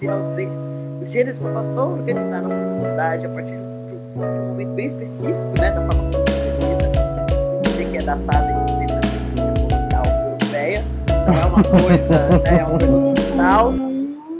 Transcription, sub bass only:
X:1
M:4/4
L:1/16
Q:"Swing 16ths" 1/4=87
K:C#m
V:1 name="Sub bass" clef=bass
z16 | z16 | C,,6- C,, z G,,,2 z2 F,,,2 ^A,,,2 | B,,,6- B,,, z F,,,2 z4 ^B,,,2 |
C,,6- C,, z G,,,2 z2 F,,,2 ^A,,,2 |]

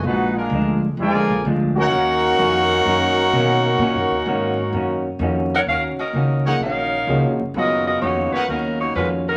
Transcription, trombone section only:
X:1
M:4/4
L:1/8
Q:"Swing" 1/4=128
K:Ebm
V:1 name="Trombone section"
G [A,=DF]2 z [=D,F,A,]2 z [B,_DG]- | [B,DG]8- | [B,DG]6 z2 | z8 |
z8 |]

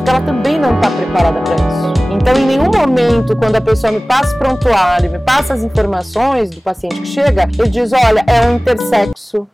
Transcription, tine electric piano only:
X:1
M:4/4
L:1/16
Q:"Swing 16ths" 1/4=79
K:Emix
V:1 name="Tine electric piano"
[E,G,DF]2 z [E,G,DF]3 [E,G,DF] [E,G,DF]6- [E,G,DF] z2 | [D,A,Cc]6 d8 z2 | z4 [F,G,D]2 z8 [F,G,DB]2 |]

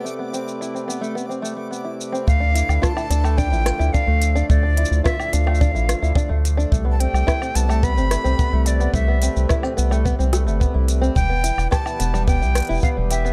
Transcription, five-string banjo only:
X:1
M:4/4
L:1/16
Q:1/4=108
K:Am
V:1 name="Five-string banjo"
A, B, C2 E C B, A, B, C A, A, B, E z C | A, D E2 F E D A, D E F E D A,2 D | A, D E2 F E D A, D E F E D A,2 D | A, B, C2 E C B, A, B, C E C B, A,2 B, |
A, B, C2 E C B, A, B, C A, A, B, E z C | G, B, E2 G E B, G, B, E2 E B, G, G B, |]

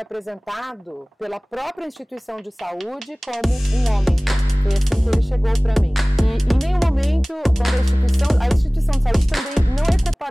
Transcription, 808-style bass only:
X:1
M:4/4
L:1/16
Q:1/4=142
K:Clyd
V:1 name="808-style bass" clef=bass
z16 | z16 | G,,,6 G,,,8 D,,2 | G,,,6 G,,,4 G,,,3 G,,,3 |
C,,4 z2 C,,8 C,,2 | D,,,6 D,,,2 z2 D,,,3 D,,,3 |]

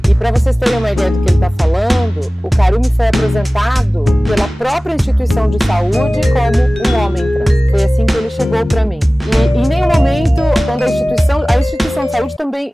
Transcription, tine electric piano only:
X:1
M:4/4
L:1/8
Q:"Swing 16ths" 1/4=97
K:Bbmix
V:1 name="Tine electric piano"
z3 [C,F,B,EA] z4 | z2 [C,F,B,EA] z2 [C,F,B,EA] z2 | z [C,F,B,EA] z [C,F,B,EA]3 [C,F,B,EGA]2 | z3 [D,G,CFB] z2 [D,G,CFB]2 |
[C,D,G,CFB] z2 [D,G,CFG] z4 |]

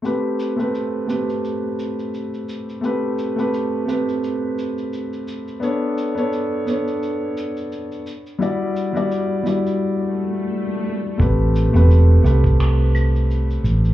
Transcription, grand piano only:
X:1
M:4/4
L:1/16
Q:"Swing 16ths" 1/4=86
K:Ador
V:1 name="Grand piano"
[A,CGB]3 [A,CGB]3 [A,CGB] z8 z | [A,CGB]3 [A,CGB]3 [A,CGB] z8 z | [B,DA^c]3 [B,DAc]3 [B,DAc] z8 z | [G,EFd]3 [G,EFd]3 [G,EFd] z8 z |
[A,CGB]3 [A,CGB]3 [A,CGB] z8 z |]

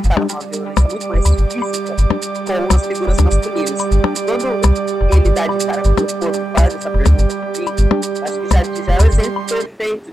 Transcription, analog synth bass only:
X:1
M:4/4
L:1/16
Q:1/4=124
K:Cdor
V:1 name="Analog synth bass" clef=bass
G,,, z4 z C,, z2 F,,, D,, G,,, z4 | G,,, z4 z C,, z2 F,,, D,, G,,, z4 | G,,, z4 z C,, z2 F,,, D,, G,,, z4 | G,,, z4 z C,, z2 F,,, D,, G,,, z4 |
G,,, z4 z C,, z2 F,,, D,, G,,, z4 |]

